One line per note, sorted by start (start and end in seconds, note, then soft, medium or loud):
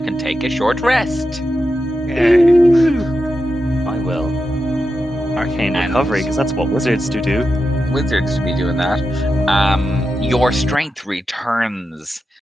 0.00 10.75 C2 medium
0.00 10.75 C3 medium
0.00 10.75 C4 medium
0.00 8.99 D#4 medium
0.00 10.75 D#4 medium
0.00 8.99 D#5 medium
0.00 10.75 D#5 medium
8.95 10.75 G4 medium
8.95 10.75 G5 medium